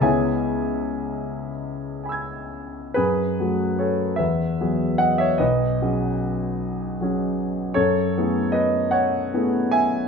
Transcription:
<<
  \new Staff \with { instrumentName = "Grand piano" } { \time 6/8 \key fis \dorian \tempo 4. = 50 <gis' cis'' e'' gis''>4. r8 <gis'' b'' e''' gis'''>4 | <gis' b'>4 <a' cis''>8 <b' e''>4 <dis'' fis''>16 <cis'' e''>16 | <b' dis''>2~ <b' dis''>8 r8 | <a' cis''>4 <b' dis''>8 <cis'' fis''>4 <e'' gis''>8 | }
  \new Staff \with { instrumentName = "Grand piano" } { \time 6/8 \key fis \dorian <cis, gis b e'>2. | fis,8 <fis a fis' gis'>4 e,8 <fis b fis' gis'>4 | b,,8 <fis cis' fis' gis'>4. <fis cis' fis' gis'>4 | fis,8 <a b e' gis'>4. <a b e' gis'>4 | }
>>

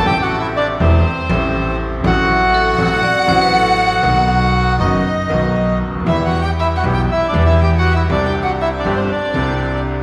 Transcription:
<<
  \new Staff \with { instrumentName = "Violin" } { \time 4/4 \key e \minor \tempo 4 = 120 \tuplet 3/2 { g''8 fis''8 e''8 } d''8 c''2 r8 | fis''1~ | fis''4. dis''2 r8 | \tuplet 3/2 { e''8 fis''8 g''8 e''8 fis''8 g''8 e''8 d''8 e''8 g''8 fis''8 e''8 } |
\tuplet 3/2 { d''8 g''8 fis''8 e''8 d''8 c''8 } d''4. r8 | }
  \new Staff \with { instrumentName = "Vibraphone" } { \time 4/4 \key e \minor r1 | r4 a'4 d''8 c''16 b'16 a'4~ | a'4 r2. | r1 |
r1 | }
  \new Staff \with { instrumentName = "Bandoneon" } { \time 4/4 \key e \minor \tuplet 3/2 { <g' g''>8 <fis' fis''>8 <e' e''>8 } <d' d''>8 <c' c''>2 r8 | <fis' fis''>1~ | <fis' fis''>4. <dis' dis''>2 r8 | \tuplet 3/2 { <e' e''>8 <fis' fis''>8 <g' g''>8 <e' e''>8 <fis' fis''>8 <g' g''>8 <e' e''>8 <d' d''>8 <e' e''>8 <g' g''>8 <fis' fis''>8 <e' e''>8 } |
\tuplet 3/2 { <d' d''>8 <g' g''>8 <fis' fis''>8 <e' e''>8 <d' d''>8 <c' c''>8 } <d' d''>4. r8 | }
  \new Staff \with { instrumentName = "Bandoneon" } { \time 4/4 \key e \minor <a c' g'>4. <a c' g'>8 r8 <a c' g'>4. | <a c' fis'>4. <a c' fis'>8 r8 <a c' fis'>4. | <b dis' fis'>4. <b dis' fis'>8 r8 <b dis' fis'>4. | <b e' g'>4. <b e' g'>8 r8 <b e' g'>4. |
<c' d' g'>4. <c' d' g'>8 r8 <c' d' g'>4. | }
  \new Staff \with { instrumentName = "Upright piano" } { \clef bass \time 4/4 \key e \minor << { <a,, a, c g a e'>4. <e,, e, c g a e'>8 r8 <a,, a, c g a e'>4. | <a,, a, c fis a fis'>4. <a,, a, c fis a fis'>8 r8 <a,, a, c fis a fis'>4. | <b,, b, dis fis b fis'>4. <fis,, fis, dis fis b fis'>8 r8 <b,, b, dis fis b fis'>4. | <e, e g b g'>4. <b,, b, e g b g'>8 r8 <e, e g b g'>4. |
<c, c d g c' g'>4. <g,, g, d g c' g'>8 r8 <c, c d g c' g'>4. | } \\ { r1 | r1 | r2. r8 r32 cis,32 d,32 dis,32 | r1 |
r1 | } >> }
  \new Staff \with { instrumentName = "Upright bass" } { \clef bass \time 4/4 \key e \minor a,,4~ a,,16. r32 e,,16. r8 r32 a,,4~ a,,16. r32 | a,,4~ a,,16. r32 a,,16. r8 r32 a,,4~ a,,16. r32 | b,,4~ b,,16. r32 fis,,16. r8 r32 b,,4~ b,,32 cis,32 d,32 dis,32 | e,4~ e,16. r32 b,,16. r8 r32 e,4~ e,16. r32 |
c,4~ c,16. r32 g,,16. r8 r32 c,4~ c,16. r32 | }
>>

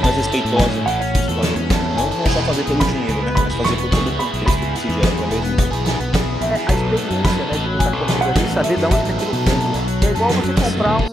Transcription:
<<
  \new Staff \with { instrumentName = "Upright piano" } { \time 4/4 \key e \major \tempo 4 = 108 a''4 gis''8 fis''2 gis''8~ | gis''4 b''4 b''8 cis'''4 b''8 | b''2.~ b''8 e''8~ | e''4 b''4 gis''8. fis''8. e''8 |
e''2. r4 | }
  \new Staff \with { instrumentName = "Overdriven electric guitar" } { \time 4/4 \key e \major <cis' e' a'>8 <cis' e' a'>16 <e' a'>16 <cis' e' a'>8 <cis' e' a'>8. <e' a'>16 <cis' e' a'>8 <cis' e' a'>8. <e' a'>16 | <b e' gis'>8 <b e' gis'>16 <e' gis'>16 <b e' gis'>8 <b e' gis'>8. <e' gis'>16 <b e' gis'>8 <b e' gis'>8. <e' gis'>16 | <b e' gis'>8 <b e' gis'>16 <e' gis'>16 <b e' gis'>8 <b e' gis'>8. <e' gis'>16 <b e' gis'>8 <b e' gis'>8. <e' gis'>16 | <fis b dis' a'>8 <fis b dis' a'>16 <b dis' a'>16 <fis b dis' a'>8 <fis b dis' a'>8. <b dis' a'>16 <fis b dis' a'>8 <fis b dis' a'>8. <b dis' a'>16 |
<fis b dis' a'>8 <fis b dis' a'>16 <b dis' a'>16 <fis b dis' a'>8 <fis b dis' a'>8. <b dis' a'>16 <fis b dis' a'>8 <fis b dis' a'>8. <b dis' a'>16 | }
  \new Staff \with { instrumentName = "Fingered electric bass" } { \clef bass \time 4/4 \key e \major fis,,8 r16 a,8. a,,8. e,8 e,8. fis,,16 r16 | e,,8 r16 b,,8 r16 cis,8. e,,8. cis,8 r16 b,,16 | cis,8 r16 e,8. e,,8. b,,8 b,,8. ais,,16 r16 | b,,8 r16 fis,8 r16 a,,8. b,,8. a,,8 r16 fis,16 |
a,,8 r16 b,8. b,,8. fis,8 fis,8. dis,16 r16 | }
  \new DrumStaff \with { instrumentName = "Drums" } \drummode { \time 4/4 <hh bd>16 hh16 hh16 hh16 <hh bd sn>16 hh16 hh16 hh16 <hh bd>16 hh16 <hh sn>16 hh16 <hh bd sn>8 hh16 hh16 | <cymc bd>8 hh16 hh16 <hh bd sn>8 hh8 <hh bd>8 <hh sn>16 hh16 <hh bd sn>16 hh16 hh16 hh16 | <hh bd>16 hh16 hh16 hh16 <hh bd sn>16 hh16 hh16 hh16 <hh bd>16 hh16 <hh sn>16 hh16 <hh bd sn>8 hh16 <hh sn>16 | <hh bd>8 hh16 hh16 <hh bd sn>8 hh8 <hh bd>8 <hh sn>16 hh16 <hh bd sn>16 hh16 hh16 <hh sn>16 |
<hh bd>16 hh16 hh16 hh16 <hh bd sn>16 hh16 hh16 hh16 <hh bd>16 hh16 <hh sn>16 hh16 <hh bd sn>8 tommh16 bd16 | }
>>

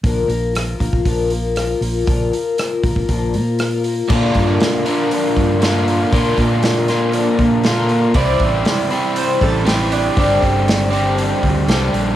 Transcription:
<<
  \new Staff \with { instrumentName = "Mandolin" } { \time 4/4 \key bes \lydian \tempo 4 = 119 r1 | r1 | r1 | r1 |
d''2 c''8 a'8 g'8 d'8~ | d'2~ d'8 r4. | }
  \new Staff \with { instrumentName = "Twelve-string acoustic guitar" } { \time 4/4 \key bes \lydian <bes, d f bes f' bes'>8 <f bes f' bes'>8 <f bes f' bes'>8 <f bes f' bes'>8 <bes, d f bes f' bes'>8 <f bes f' bes'>8 <f bes f' bes'>8 <f bes f' bes'>8 | <bes, d f bes f' bes'>8 <f bes f' bes'>8 <f bes f' bes'>8 <f bes f' bes'>8 <bes, d f bes f' bes'>8 <f bes f' bes'>8 <f bes f' bes'>8 <f bes f' bes'>8 | <bes, d f bes d' bes'>8 <f bes d' bes'>8 <f bes d' bes'>8 <f bes d' bes'>8 <bes, d f bes d' bes'>8 <f bes d' bes'>8 <f bes d' bes'>8 <f bes d' bes'>8 | <bes, d f bes d' bes'>8 <f bes d' bes'>8 <f bes d' bes'>8 <f bes d' bes'>8 <bes, d f bes d' bes'>8 <f bes d' bes'>8 <f bes d' bes'>8 <f bes d' bes'>8 |
<c g c' e' c''>8 <c' e' c''>8 <g c' e' c''>8 <c' e' c''>8 <c g c' e' c''>8 <e' c''>8 <g c' e' c''>8 <c' e' c''>8 | <g, d g c' d' c''>8 <c' d' c''>8 <g c' d' c''>8 <g c' d' c''>8 <g, d g c' d' c''>8 <g c' d' c''>8 <g c' d' c''>8 <g c' d' c''>8 | }
  \new Staff \with { instrumentName = "Overdriven electric guitar" } { \time 4/4 \key bes \lydian r1 | r1 | <bes, d bes d' f'>4. <bes, d bes d' f'>4. <bes, d bes d' f'>4 | <bes, d bes d' f'>4. <bes, d bes d' f'>4. <bes, d bes d' f'>4 |
<c e g c' e'>4. <c e g c' e'>4. <c e g c' e'>4 | <g, d g c' d' g'>4. <g, d g c' d' g'>4. <g, d g c' d' g'>4 | }
  \new Staff \with { instrumentName = "Fingered electric bass" } { \clef bass \time 4/4 \key bes \lydian bes,,8 bes,,4 bes,,16 bes,,16 bes,,4. bes,,8 | bes,,8 r4 bes,,16 bes,,16 bes,,8 bes,4. | bes,8 g,8 r4. g,4. | bes,8 bes,2 bes,4. |
c,8 a,,8 r4. a,,4. | g,,8 g,,2 d,8 c,8 bes,,8 | }
  \new DrumStaff \with { instrumentName = "Drums" } \drummode { \time 4/4 <hho bd>8 hho8 <hho ss>8 <hho bd>16 bd16 <hho bd>8 hho8 <hho ss>8 hho8 | <hho bd>8 hho8 <hho ss>8 <hho bd>16 bd16 <hho bd>8 hho8 <hho ss>8 hho8 | <cymc bd>8 <hho bd>8 <hho sn>8 hho8 hho8 <hho bd>8 <hho sn>8 hho8 | <hho bd>8 <hho bd>8 <hho sn>8 <hho sn>8 hho8 <hho bd>8 <hho sn>8 hho8 |
<hho bd>8 <hho bd>8 <hho sn>8 hho8 hho8 <hho bd>8 <hho sn>8 hho8 | <hho bd>8 <hho bd>8 <hho sn>8 hho8 hho8 <hho bd>8 <hho sn>8 hho8 | }
>>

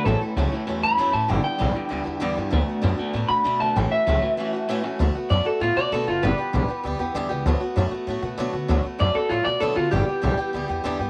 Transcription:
<<
  \new Staff \with { instrumentName = "Clean electric guitar" } { \time 4/4 \key d \major \tempo 4 = 195 a'8 r2 b''4 a''8 | g''8 g''2. r8 | r2 r8 b''4 a''8 | g''8 e''2. r8 |
r4 d''8 a'8 f'8 d''8 a'8 f'8 | b'2. r4 | r1 | r4 d''8 a'8 f'8 d''8 a'8 f'8 |
g'2. r4 | }
  \new Staff \with { instrumentName = "Steel-string acoustic guitar" } { \time 4/4 \key d \major <a, fis a cis' e'>8 <a cis' e'>8 <a, fis a cis' e'>8 <a cis' e'>8 <fis a cis' e'>8 <a cis' e'>8 <a, fis a cis' e'>8 <a cis' e'>8 | <g, d e g b e'>8 <e g b e'>8 <g, d e g b e'>8 <e g b e'>8 <e g b e'>8 <e g b e'>8 <g, d e g b e'>8 <e g b e'>8 | <d a b fis'>8 <a b fis'>8 <d a b fis'>8 <a b fis'>8 <d a b fis'>8 <a b fis'>8 <d a b fis'>8 <a b fis'>8 | <a, e a cis' fis'>8 <a cis' fis'>8 <a, e a cis' fis'>8 <a cis' fis'>8 <e a cis' fis'>8 <a cis' fis'>8 <a, e a cis' fis'>8 <a cis' fis'>8 |
<d a b fis'>8 <a b fis'>8 <d a b fis'>8 <a b fis'>8 <d a b fis'>8 <a b fis'>8 <d a b fis'>8 <a b fis'>8 | <g, d e g b g'>8 <e g b g'>8 <g, d e g b g'>8 <e g b g'>8 <e g b g'>8 <e g b g'>8 <g, d e g b g'>8 <e g b g'>8 | <d fis a b fis'>8 <a b fis'>8 <d fis a b fis'>8 <a b fis'>8 <fis a b fis'>8 <a b fis'>8 <d fis a b fis'>8 <a b fis'>8 | <d fis a b fis'>8 <a b fis'>8 <d fis a b fis'>8 <a b fis'>8 <fis a b fis'>8 <a b fis'>8 <d fis a b fis'>8 <a b fis'>8 |
<g, d e g b g'>8 <e g b g'>8 <g, d e g b g'>8 <e g b g'>8 <e g b g'>8 <e g b g'>8 <g, d e g b g'>8 <e g b g'>8 | }
  \new Staff \with { instrumentName = "Clean electric guitar" } { \clef bass \time 4/4 \key d \major <a, e>4 <a, fis>8 <a, e>8 <a, e>4 <a, e>8 <a, e>8 | <g, d>4 <g, e>8 <g, d>8 <g, d>4 <g, d>8 <g, d>8 | <d a>4 <d b>8 <d a>8 <d a>4 <d a>8 <d a>8 | <a, e>4 <a, fis>8 <a, e>8 <a, e>4 <a, e>8 <a, e>8 |
r1 | r1 | r1 | r1 |
r1 | }
  \new Staff \with { instrumentName = "Upright bass" } { \clef bass \time 4/4 \key d \major a,,8 r8 cis,8 r8 e,8 g,8 fis,8 a,8 | g,,8 r8 b,,8 r8 d,8 e,8 e,8 g,8 | d,8 r8 fis,8 r8 a,8 b,8 b,8 b,,8 | a,,8 r8 cis,8 r2 r8 |
d,8 r8 fis,8 r8 a,8 b,8 b,8 fis,,8 | g,,8 r8 b,,8 r8 d,8 e,8 e,8 cis,8 | d,8 r8 fis,8 r8 a,8 b,8 b,8 d8 | d,8 r8 fis,8 r8 a,8 b,8 b,8 d8 |
g,,8 r8 b,,8 r8 d,8 e,8 e,8 g,8 | }
>>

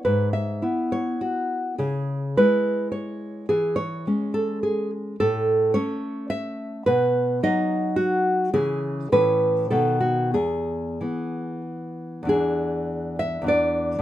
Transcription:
\new Staff \with { instrumentName = "Nylon-string guitar" } { \time 3/4 \key e \major \tempo 4 = 104 << { b'8 e''4 cis''8 fis'4 | gis'4 b'4 cis''4 | gis'8 cis''4 a'8 gis'8 r8 | a'4 cis''4 e''4 |
b'4 dis''4 fis'4 | gis'4 b'4 a'8 fis'8 | gis'2 r4 | gis'4. e''8 d''4 | } \\ { gis,4 <b e'>2 | cis4 <gis e'>2 | e4 <gis cis'>2 | a,4 <a cis'>2 |
b,4 <fis dis'>2 | <cis e cis'>4 <a, e cis'>4 <b, dis b>4 | e,4 <e b>2 | <e, e d'>2 <e, e d'>4 | } >> }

